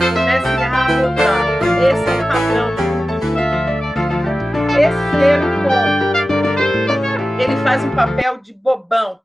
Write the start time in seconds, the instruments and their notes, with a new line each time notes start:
Already playing: fingered electric bass F2, upright piano F4 F5 F6
0.00 saxophone section F3, trumpet section A4 C5
0.16 upright piano C4 C5 C6, trumpet section C5 E5
0.43 fingered electric bass C2, saxophone section C3, upright piano A3 A4 A5, trumpet section G5
0.47 trumpet section E5
0.58 trumpet section F5 A5
0.73 upright piano C4 C5 C6, trumpet section E5 G5
0.88 fingered electric bass D2, saxophone section E3
1.03 upright piano F4 F5 F6
1.17 saxophone section D3, upright piano F3 F4 F5, trumpet section A4 C5
1.31 trumpet section A#4 D5
1.46 upright piano A3 A4 A5
1.60 fingered electric bass A1, saxophone section F3, upright piano F3 F4 F5, trumpet section D5 F5
1.91 upright piano A3 A4 A5, trumpet section A#4 D5
2.05 fingered electric bass A1, saxophone section F3
2.19 upright piano E4 E5 E6, trumpet section A4 C#5
2.34 saxophone section E3
2.49 upright piano A3 A4 A5
2.77 fingered electric bass E2, saxophone section C#3, upright piano G3 G4 G5
3.08 upright piano A3 A4 A5
3.21 fingered electric bass D2, saxophone section E3
3.36 upright piano F4 F5 F6, trumpet section A4 E5
3.52 upright piano F3 F4 F5
3.67 upright piano A3 A4 D5
3.81 trumpet section A4 D5
3.96 fingered electric bass D2, upright piano F3 F4 F5, trumpet section F4 A4
4.09 upright piano F3 F4 F5, trumpet section F4 A4
4.23 upright piano A3 A4 D5, trumpet section E4 G4
4.40 fingered electric bass A#1
4.54 upright piano D3 D4 D5, trumpet section F4 A4
4.69 trumpet section F4 A4
4.84 upright piano F3 F4 A4, trumpet section E4 G4
5.13 fingered electric bass F2, upright piano D3 D4 D5
5.41 upright piano F3 F4 A4
5.56 fingered electric bass G2
5.69 upright piano G3 G4 A#4, trumpet section D5 G5
5.86 upright piano D3 D4 D5
6.01 upright piano G3 G4 A#4
6.15 trumpet section D5 F5
6.29 fingered electric bass G2, upright piano D3 D4 D5, trumpet section A#4 D5
6.43 upright piano D3 D4 D5, trumpet section A#4 D5
6.57 upright piano G3 G4 A#4, trumpet section A4 C5
6.74 fingered electric bass A2
6.87 upright piano C#3 C#4 C#5, trumpet section A#4 D5
7.03 trumpet section A4 C#5
7.17 upright piano E3 E4 G4, trumpet section F4 A4
7.47 fingered electric bass A2, upright piano C#3 C#4 C#5
7.78 upright piano E3 E4 G4
7.92 fingered electric bass D2
8.06 upright piano F3 F4 A4